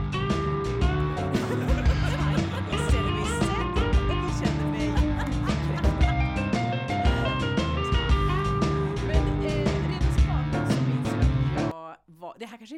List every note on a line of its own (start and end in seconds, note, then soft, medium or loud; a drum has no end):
0.00 0.27 G2 medium
0.00 0.27 D3 medium
0.12 0.24 A#1 medium
0.12 0.82 G4 loud
0.12 closed hi-hat medium
0.30 0.53 D2 medium
0.30 0.62 G2 medium
0.30 0.62 E3 medium
0.30 snare loud
0.30 closed hi-hat medium
0.64 0.77 A#1 medium
0.64 0.81 G2 medium
0.64 0.81 E3 medium
0.64 snare soft
0.64 closed hi-hat medium
0.81 1.05 D2 medium
0.81 1.30 D3 medium
0.81 1.31 A3 medium
0.81 1.65 F#4 medium
0.81 kick loud
0.81 snare soft
0.81 closed hi-hat medium
1.16 1.28 F#2 medium
1.16 1.82 F#3 medium
1.16 1.82 A3 medium
1.16 1.82 C4 medium
1.16 1.83 F5 medium
1.16 closed hi-hat medium
1.33 1.57 A2 medium
1.33 1.65 D3 medium
1.33 1.65 B3 medium
1.33 snare loud
1.33 closed hi-hat medium
1.68 1.80 F#1 medium
1.68 1.84 D3 medium
1.68 1.84 B3 medium
1.68 kick medium
1.68 snare soft
1.68 closed hi-hat medium
1.84 2.09 G1 medium
1.84 2.34 G2 medium
1.84 2.34 D3 medium
1.84 kick loud
1.84 crash loud
2.20 2.31 D2 medium
2.20 closed hi-hat medium
2.37 2.60 F#2 medium
2.37 2.69 G2 medium
2.37 2.69 E3 medium
2.37 snare loud
2.37 closed hi-hat medium
2.72 2.83 D2 medium
2.72 2.88 G2 medium
2.72 2.88 E3 medium
2.72 2.90 A#4 medium
2.72 closed hi-hat medium
2.89 3.13 F#2 medium
2.89 3.38 G2 medium
2.89 3.39 D3 medium
2.89 3.08 G4 medium
2.89 kick loud
2.89 closed hi-hat medium
3.08 3.24 F4 medium
3.24 3.35 D2 medium
3.24 3.42 A#4 medium
3.24 snare soft
3.24 closed hi-hat medium
3.41 3.65 A#1 medium
3.41 3.73 G2 medium
3.41 3.73 E3 medium
3.41 3.59 G4 medium
3.41 snare loud
3.41 closed hi-hat medium
3.61 3.77 F4 medium
3.75 3.87 G1 medium
3.75 3.92 G2 medium
3.75 3.91 D3 medium
3.75 3.92 E3 medium
3.75 3.91 G3 medium
3.75 3.92 A#3 medium
3.75 3.92 D4 medium
3.75 3.92 G4 medium
3.75 3.93 A#4 loud
3.75 kick medium
3.75 closed hi-hat medium
3.93 4.16 G1 medium
3.93 4.42 G2 medium
3.93 4.42 D3 medium
3.93 4.10 G4 medium
3.93 kick loud
3.93 closed hi-hat medium
4.11 4.29 F4 medium
4.28 4.39 A#1 medium
4.28 5.29 D4 medium
4.28 closed hi-hat medium
4.44 4.68 D2 medium
4.44 4.77 G2 medium
4.44 4.77 E3 medium
4.44 snare loud
4.44 closed hi-hat medium
4.79 4.91 A#1 medium
4.79 4.96 G2 medium
4.79 4.96 E3 medium
4.79 closed hi-hat medium
4.97 5.20 G1 medium
4.97 5.46 G2 medium
4.97 5.47 D3 medium
4.97 kick loud
4.97 closed hi-hat medium
5.31 5.43 A#1 medium
5.31 closed hi-hat medium
5.49 5.72 D2 medium
5.49 5.81 G2 medium
5.49 5.81 E3 medium
5.49 snare loud
5.49 closed hi-hat medium
5.83 5.95 D#2 medium
5.83 6.00 G2 medium
5.83 6.49 D#3 medium
5.83 6.00 E3 medium
5.83 6.50 G3 medium
5.83 6.50 C4 medium
5.83 6.50 D#4 medium
5.83 6.50 G4 medium
5.83 kick medium
5.83 snare soft
5.83 closed hi-hat medium
6.00 6.24 C2 medium
6.00 6.50 C3 medium
6.00 6.50 G3 loud
6.00 6.19 F5 loud
6.00 kick loud
6.00 closed hi-hat medium
6.20 6.37 G5 medium
6.36 6.47 G2 medium
6.36 6.54 C5 medium
6.36 closed hi-hat medium
6.53 6.76 A#2 medium
6.53 6.85 C3 medium
6.53 6.85 A3 medium
6.53 6.71 F5 medium
6.53 snare loud
6.53 closed hi-hat medium
6.72 6.89 C5 medium
6.88 7.00 G2 medium
6.88 7.04 C3 medium
6.88 7.04 A3 medium
6.88 7.06 F5 medium
6.88 snare soft
6.88 closed hi-hat medium
7.04 7.28 A#2 medium
7.04 7.54 C3 medium
7.04 7.36 D#3 medium
7.04 7.37 G3 medium
7.04 7.54 G3 medium
7.04 7.37 C4 medium
7.04 7.37 D#4 medium
7.04 7.37 G4 medium
7.04 7.25 A#4 medium
7.04 kick loud
7.04 snare soft
7.04 closed hi-hat medium
7.25 7.41 C5 medium
7.39 7.52 G2 medium
7.39 7.59 A#4 medium
7.39 snare soft
7.39 closed hi-hat medium
7.57 7.81 D#2 medium
7.57 7.89 C3 medium
7.57 7.89 A3 loud
7.57 7.75 C5 medium
7.57 snare loud
7.57 closed hi-hat medium
7.77 7.94 G4 medium
7.92 8.04 F#1 medium
7.92 8.08 C3 medium
7.92 8.09 A3 medium
7.92 8.10 A#4 medium
7.92 kick medium
7.92 snare soft
7.92 closed hi-hat medium
8.09 8.33 G1 medium
8.09 8.58 G2 medium
8.09 8.59 D3 medium
8.09 8.27 G4 medium
8.09 kick loud
8.09 closed hi-hat medium
8.30 9.81 G4 medium
8.44 8.57 A#1 medium
8.44 closed hi-hat medium
8.62 8.86 D2 medium
8.62 8.93 G2 medium
8.62 8.94 E3 medium
8.62 snare loud
8.62 closed hi-hat medium
8.96 9.08 A#1 medium
8.96 9.12 G2 medium
8.96 9.12 E3 medium
8.96 closed hi-hat medium
9.13 9.37 G1 medium
9.13 9.62 G2 medium
9.13 9.63 D3 medium
9.13 9.45 D3 medium
9.13 9.45 G3 medium
9.13 9.46 A#3 soft
9.13 9.46 D4 medium
9.13 9.46 G4 medium
9.13 kick loud
9.13 snare soft
9.13 closed hi-hat medium
9.48 9.60 A#1 medium
9.48 snare soft
9.48 closed hi-hat medium
9.65 9.90 D2 medium
9.65 9.97 G2 medium
9.65 9.97 E3 medium
9.65 snare loud
9.65 closed hi-hat medium
10.01 10.12 C2 medium
10.01 10.16 G2 medium
10.01 10.17 E3 medium
10.01 kick medium
10.01 snare soft
10.01 closed hi-hat medium
10.18 10.41 D2 medium
10.18 10.67 D3 medium
10.18 10.67 A3 medium
10.18 kick loud
10.18 closed hi-hat medium
10.52 10.64 A2 medium
10.52 10.68 D3 medium
10.52 10.68 F#3 medium
10.52 10.69 A3 medium
10.52 10.69 C4 medium
10.52 10.69 F4 medium
10.52 closed hi-hat medium
10.70 10.93 C3 medium
10.70 11.02 D3 medium
10.70 11.02 B3 medium
10.70 snare loud
10.70 closed hi-hat medium
11.04 11.16 A2 medium
11.04 11.20 D3 medium
11.04 11.20 F#3 medium
11.04 11.21 A3 medium
11.04 11.21 B3 medium
11.04 11.21 C4 medium
11.04 11.21 F4 medium
11.04 closed hi-hat medium
11.22 11.45 C3 medium
11.22 11.71 D3 medium
11.22 11.71 A3 medium
11.22 kick loud
11.22 closed hi-hat medium
11.55 11.68 A2 medium
11.55 11.71 D3 medium
11.55 11.71 F#3 medium
11.55 11.71 A3 medium
11.55 11.71 C4 medium
11.55 11.71 F#4 medium
11.55 snare soft
11.55 closed hi-hat medium